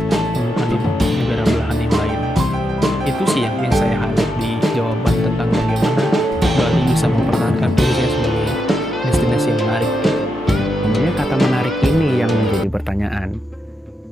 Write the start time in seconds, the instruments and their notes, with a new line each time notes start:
Already playing: picked electric bass A1, steel-string acoustic guitar A2 E3 A3 E4 A4, overdriven electric guitar A2 A3 A4, accordion C#5 E5 A5 E6, upright piano A5
0.09 steel-string acoustic guitar A3 C#4 E4, upright piano G#5, snare, closed hi-hat
0.13 steel-string acoustic guitar A4, overdriven electric guitar A4, upright piano A5
0.25 tambourine
0.35 overdriven electric guitar C#4, tambourine
0.54 steel-string acoustic guitar A3 C#4 E4 A4, snare
0.60 overdriven electric guitar A4
0.69 mid tom, tambourine
0.77 steel-string acoustic guitar A3 C#4 E4 A4, tambourine
0.82 overdriven electric guitar C#4, floor tom
0.99 picked electric bass D2, steel-string acoustic guitar D3 F3 A3 D4 E4 A4, accordion D5 E5 E6, kick, closed hi-hat, crash, tambourine
1.03 overdriven electric guitar D3
1.14 tambourine
1.25 overdriven electric guitar A3
1.45 steel-string acoustic guitar A3 D4 E4 A4, overdriven electric guitar E4, snare, closed hi-hat
1.71 overdriven electric guitar D4, tambourine
1.89 steel-string acoustic guitar A3 D4 E4 A4, overdriven electric guitar E4, upright piano B5, snare, closed hi-hat
1.94 upright piano C6, tambourine
2.09 upright piano G5
2.15 overdriven electric guitar D4
2.23 upright piano G5
2.35 picked electric bass C2, steel-string acoustic guitar C3 E3 G3 C4 E4 C5, overdriven electric guitar C3, accordion C5 E5 G5, upright piano B5, kick, closed hi-hat, tambourine
2.40 upright piano C6
2.53 upright piano G5
2.61 overdriven electric guitar G3
2.69 upright piano G5
2.78 steel-string acoustic guitar G3 C4 E4 C5, upright piano B5, closed hi-hat
2.83 overdriven electric guitar G4, upright piano C6, snare
3.00 steel-string acoustic guitar G3 C4 E4 C5, upright piano G5
3.06 overdriven electric guitar E4, tambourine
3.14 upright piano G5
3.22 steel-string acoustic guitar G3 C4, upright piano B5
3.27 steel-string acoustic guitar E4 C5, overdriven electric guitar G4, upright piano C6, snare, closed hi-hat, tambourine
3.42 upright piano G5
3.48 steel-string acoustic guitar G3 C4 E4 C5, overdriven electric guitar E4
3.58 upright piano F5
3.70 picked electric bass G1, overdriven electric guitar G2, steel-string acoustic guitar G3 A#3 D4 G4 A4, upright piano A4 G5, accordion A5, kick, closed hi-hat, tambourine
3.74 accordion D6
3.96 overdriven electric guitar A#3
4.13 steel-string acoustic guitar A#3 D4 G4 A4, closed hi-hat
4.18 overdriven electric guitar A4, snare
4.37 steel-string acoustic guitar D4 G4 A4, overdriven electric guitar D4, tambourine
4.60 steel-string acoustic guitar A#3 D4 G4 A4, overdriven electric guitar A4, snare, closed hi-hat
4.64 tambourine
4.87 overdriven electric guitar D4
5.05 picked electric bass A1, steel-string acoustic guitar A2 E3 A3 C#4 E4 A4, overdriven electric guitar A2, accordion C#5 E5 E6, kick, closed hi-hat, tambourine
5.19 tambourine
5.30 overdriven electric guitar A3
5.51 steel-string acoustic guitar A3 C#4 E4 A4, overdriven electric guitar A4, upright piano A5, snare, tambourine
5.69 upright piano G5
5.76 overdriven electric guitar C#4, tambourine
5.82 upright piano A4, snare
5.86 tambourine
5.95 steel-string acoustic guitar A3 C#4 E4 A4, snare, tambourine
5.99 upright piano G4, overdriven electric guitar A4
6.12 upright piano A4, snare
6.19 steel-string acoustic guitar A3 C#4 E4 A4, overdriven electric guitar C#4, tambourine
6.32 tambourine
6.42 picked electric bass A1, steel-string acoustic guitar A2 E3 A3 C#4 E4 A4, overdriven electric guitar A2 E3, accordion C#5 E5 A5 E6, upright piano F#5, kick, snare, crash, tambourine
6.46 overdriven electric guitar A3 C#4 A4, upright piano G5
6.58 upright piano A4, snare
6.66 tambourine
6.72 upright piano G5, high tom
6.85 steel-string acoustic guitar A3, upright piano F#5 G5, high tom, tambourine
6.89 steel-string acoustic guitar C#4 E4 A4
7.03 upright piano A4, mid tom
7.10 steel-string acoustic guitar A3 C#4 E4 A4
7.18 upright piano G5, mid tom
7.23 tambourine
7.32 picked electric bass E2, steel-string acoustic guitar A3 C#4 E4 A4, upright piano C#5, mid tom, tambourine
7.47 floor tom
7.57 steel-string acoustic guitar A3 C#4 E4 A4, tambourine
7.63 floor tom
7.68 tambourine
7.77 picked electric bass D2, steel-string acoustic guitar D3 A3 C4 F4 A4, overdriven electric guitar D3 D4, lead electric guitar C5, accordion C5 F5 A5 D6, kick, crash, tambourine
7.81 overdriven electric guitar F4 A4
8.01 overdriven electric guitar D4 F4 A4
8.13 tambourine
8.23 overdriven electric guitar D3 D4 F4 A4, steel-string acoustic guitar A3 C4 F4 A4, lead electric guitar B4, ride
8.36 tambourine
8.47 steel-string acoustic guitar C4 F4 A4, overdriven electric guitar D4 F4 A4, lead electric guitar B4, tambourine
8.68 steel-string acoustic guitar A3 F4 A4, lead electric guitar A4, snare, ride
8.82 tambourine
8.91 overdriven electric guitar D4 F4 A4, lead electric guitar C5
9.12 picked electric bass D2, steel-string acoustic guitar D3 A3 C4 F4 A4, overdriven electric guitar D3 D4 F4 A4, kick, ride, tambourine
9.36 picked electric bass D3, overdriven electric guitar D4 F4 A4
9.49 tambourine
9.57 overdriven electric guitar D3 D4 F4 A4, steel-string acoustic guitar A3 C4 F4 A4, upright piano C5, ride
9.72 tambourine
9.80 steel-string acoustic guitar C4 F4 A4, overdriven electric guitar D4 F4 A4, tambourine
9.84 upright piano D5
10.03 steel-string acoustic guitar A3 C4 F4 A4, snare, ride
10.16 tambourine
10.25 overdriven electric guitar D4 F4 A4
10.45 picked electric bass G1, steel-string acoustic guitar G3 D4 G4 B4, overdriven electric guitar G3 B3 D4, accordion B4 D5 G5, lead electric guitar B4, kick, ride, tambourine
10.50 overdriven electric guitar B4
10.69 overdriven electric guitar B3 D4 B4
10.84 tambourine
10.92 steel-string acoustic guitar G3 D4 G4 B4, overdriven electric guitar G3 B3 D4, ride
10.96 overdriven electric guitar B4
11.06 tambourine
11.16 overdriven electric guitar B3 D4 B4, lead electric guitar A4, tambourine
11.37 steel-string acoustic guitar G3 D4 G4 B4, lead electric guitar G4, snare, ride
11.52 tambourine
11.61 overdriven electric guitar B3 D4 B4, steel-string acoustic guitar D4 G4 B4, lead electric guitar B4
11.83 picked electric bass G1, steel-string acoustic guitar G3 D4 G4 B4, overdriven electric guitar G3 B3 D4 B4, kick, ride, tambourine
12.06 picked electric bass G2, overdriven electric guitar B3 D4 B4, tambourine
12.29 steel-string acoustic guitar G3 D4 G4 B4, overdriven electric guitar G3 B3 D4 B4, upright piano A4, ride, tambourine
12.43 tambourine
12.51 overdriven electric guitar B3 D4 B4, upright piano G4, lead electric guitar A4, tambourine